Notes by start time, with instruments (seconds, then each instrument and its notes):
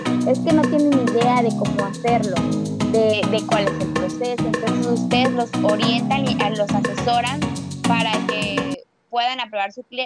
0.05 fretless electric bass B1, synth pluck F#3 B3 D#4, shaker
0.21 shaker
0.35 shaker
0.50 fretless electric bass B1, synth pluck F#3 B3 D#4, kick, shaker
0.63 cross-stick, shaker
0.79 shaker
0.92 fretless electric bass B1, synth pluck F#3 B3 D#4, shaker
1.07 cross-stick, shaker
1.21 fretless electric bass C#2, synth pluck E3 B3 C#4, shaker
1.36 shaker
1.50 shaker
1.65 synth pluck E3 B3 C#4, kick, shaker
1.79 cross-stick, shaker
1.94 shaker
2.07 fretless electric bass C#2, synth pluck E3 B3 C#4, kick, shaker
2.23 shaker
2.36 fretless electric bass G#1, synth pluck G#3 B3 D#4, kick, shaker
2.52 shaker
2.65 shaker
2.80 fretless electric bass G#1, synth pluck G#3 B3 D#4, kick, shaker
2.94 shaker
3.09 shaker
3.23 fretless electric bass B1, synth pluck G#3 B3 D#4, shaker
3.38 shaker
3.51 fretless electric bass D#2, synth pluck G3 A#3 D#4, shaker
3.67 cross-stick, shaker
3.80 kick, shaker
3.96 synth pluck G3 A#3 D#4, kick, cross-stick, shaker
4.09 shaker
4.24 shaker
4.38 fretless electric bass D#2, synth pluck G3 A#3 D#4, kick, shaker
4.54 cross-stick, shaker
4.67 fretless electric bass B1, synth pluck F#3 B3 D#4, shaker
4.82 shaker
4.96 shaker
5.11 fretless electric bass B1, synth pluck F#3 B3 D#4, kick, shaker
5.25 cross-stick, shaker
5.40 shaker
5.53 fretless electric bass B1, synth pluck F#3 B3 D#4, shaker
5.69 cross-stick, shaker
5.82 fretless electric bass C#2, synth pluck E3 B3 C#4, shaker
5.98 shaker
6.11 kick, shaker
6.26 synth pluck E3 B3 C#4, kick, shaker
6.40 cross-stick, shaker
6.55 shaker
6.69 fretless electric bass C#2, synth pluck E3 B3 C#4, kick, shaker
6.85 cross-stick, shaker
6.97 fretless electric bass F#1, synth pluck F#3 A#3 C#4, ambient pad C#4 A#4 F#5, kick, shaker
7.13 shaker
7.27 closed hi-hat, shaker
7.42 fretless electric bass F#1, synth pluck F#3 A#3 C#4, kick, shaker
7.56 shaker
7.71 shaker
7.84 fretless electric bass A#1, synth pluck F#3 A#3 C#4, closed hi-hat, shaker
8.00 shaker
8.13 synth pluck F#3 A#3 C#4, shaker
8.29 cross-stick, shaker
8.42 kick, closed hi-hat, shaker
8.57 synth pluck F#3 A#3 C#4, kick, cross-stick, shaker
8.71 shaker